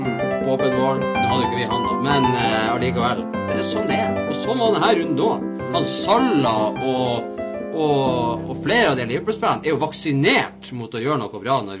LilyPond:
\new Staff \with { instrumentName = "Grand piano" } { \time 2/4 \key c \major \tempo 4 = 106 << { f''16 d''16 e''8 d''16 c''8 c''16 | g''16 b''16 a''8 b''16 c'''8 b''16 | a''16 g''16 e''16 f''8. r8 | c''16 d''8 e''16 g''16 e''16 d''8 |
c''4. r8 | c''16 d''8 e''16 g''8 a''8 | g''8 f''8 e''16 d''8 d''16 | <c, g, e g c' e' e''>2~ |
<c, g, e g c' e' e''>2 | } \\ { \tuplet 3/2 { c8 <g c' g'>8 <g c' g'>8 <g c' g'>8 <g c' g'>8 <g c' g'>8 } | \tuplet 3/2 { g,8 <g b f'>8 <g b f'>8 <g b f'>8 <g b f'>8 <g b f'>8 } | \tuplet 3/2 { c8 <g c' e'>8 <g c' e'>8 f,8 <a c' f'>8 <a c' f'>8 } | \tuplet 3/2 { g,8 <g c' e'>8 <g c' e'>8 g,8 <g b d'>8 <g b d'>8 } |
\tuplet 3/2 { c8 <g c' e'>8 <g c' e'>8 <g c' e'>8 <g c' e'>8 <g c' e'>8 } | \tuplet 3/2 { c8 <g c' e'>8 <g c' e'>8 <g c' e'>8 <g c' e'>8 <g c' e'>8 } | \tuplet 3/2 { c8 <aes c' f'>8 <aes c' f'>8 <aes c' f'>8 <aes c' f'>8 <aes c' f'>8 } | r2 |
r2 | } >> }